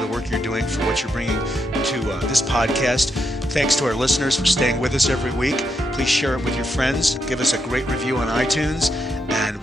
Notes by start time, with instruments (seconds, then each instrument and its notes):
Already playing: upright piano A3 C4 F4 A4
0.00 snare
0.13 sub bass G1, closed hi-hat
0.24 sub bass A1
0.32 upright piano A3 C4 F4 A4, clean electric guitar F4, kick, closed hi-hat
0.47 sub bass A1
0.60 sub bass A1, clean electric guitar D4, kick, closed hi-hat
0.72 snare
0.79 clean electric guitar C4 F4 A4 C5, upright piano F4 D5, snare, closed hi-hat
1.08 sub bass F1, upright piano D#4 C5, kick, closed hi-hat
1.28 sub bass E1, upright piano A3 C#4 E4 G4, saxophone section F#4 A#4, kick, closed hi-hat
1.55 saxophone section E3 C#4 A4, kick, closed hi-hat
1.67 sub bass G1
1.73 saxophone section E3 C#4 G4, upright piano A3 C#4 E4 G4, clean electric guitar E4 G4 C#5, snare, closed hi-hat
1.89 snare, closed hi-hat
2.02 sub bass E1, saxophone section C#4 F4, kick, closed hi-hat
2.12 sub bass E1, closed hi-hat
2.21 saxophone section C#3 A3 E4, upright piano A3 C#4 E4 G4, kick, closed hi-hat
2.37 sub bass F#1
2.49 sub bass F#1, saxophone section E3 C#4 G4, kick, closed hi-hat
2.59 snare
2.68 sub bass D#1, upright piano A3 C#4 E4 G4, clean electric guitar E4 G4 C#5, snare, closed hi-hat
2.95 sub bass E1, kick, open hi-hat
3.15 sub bass F1, upright piano A3 D4 F4 A4, kick, closed hi-hat
3.43 kick, closed hi-hat
3.54 sub bass D#1
3.62 upright piano A3 D4 F4 A4, clean electric guitar F4 A4 D5, snare, closed hi-hat
3.77 snare, closed hi-hat
3.91 sub bass F1, closed hi-hat
4.00 sub bass F1, closed hi-hat
4.08 upright piano A3 D4 F4 A4, kick, snare
4.24 sub bass G1, snare
4.38 sub bass G1, high tom
4.48 high tom
4.57 sub bass F1, upright piano A3 D4 F4 A4, clean electric guitar F4 A4 D5, mid tom
4.71 mid tom
4.84 sub bass F#1, floor tom
4.94 floor tom
5.03 sub bass G1, saxophone section D3 A#3 F4, upright piano A3 D4 F4 G4, kick, crash
5.10 upright piano A#3
5.31 sub bass G1, kick, closed hi-hat
5.42 saxophone section D3 A#3 G4
5.51 saxophone section D3 A#3 G4, upright piano A#3 D4 F4 G4, clean electric guitar F4 A#4 D5, snare, closed hi-hat
5.65 sub bass F1, snare, closed hi-hat
5.78 sub bass F1, saxophone section D3 A#3 F4, clean electric guitar F4, kick, closed hi-hat
5.98 upright piano A#3 D4 F4 G4, clean electric guitar D4, kick, closed hi-hat
6.27 sub bass A#1, clean electric guitar A#3, kick, closed hi-hat
6.37 sub bass A#1, snare
6.45 upright piano A#3 D4 F4 G4, clean electric guitar F4 A#4 D5, snare, closed hi-hat
6.74 sub bass G1, kick, closed hi-hat
6.92 sub bass D#1, upright piano A#3 D4 D#4 G4, kick, closed hi-hat
7.21 sub bass D#1, saxophone section A#2 G3 D#4, closed hi-hat
7.39 upright piano A#3 D4 D#4 G4, clean electric guitar D#4 G4 D5, snare, closed hi-hat
7.56 sub bass G1, snare, closed hi-hat
7.68 sub bass G1, saxophone section D#3 D4 G4, closed hi-hat
7.80 closed hi-hat
7.86 saxophone section D#3 D4 G4, upright piano A#3 D4 D#4 G4, clean electric guitar C4, kick, closed hi-hat
8.16 sub bass G1, clean electric guitar D4, kick, closed hi-hat
8.26 sub bass D1, snare
8.34 sub bass D#1, upright piano A#3 D4 D#4 G4, clean electric guitar D#4 G4 D5, snare, closed hi-hat
8.63 sub bass E1, kick, closed hi-hat
8.81 sub bass F1, upright piano C4 D#4 F4 A4, kick, closed hi-hat
9.10 sub bass F1, kick, closed hi-hat
9.28 upright piano C4 D#4 F4 A4, clean electric guitar D#4 F4 A4 D#5, snare, closed hi-hat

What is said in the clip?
the work you're doing, for what you're bringing to uh, this podcast. Thanks to our listeners for staying with us every week. Please share it with your friends. Give us a great review on iTunes. And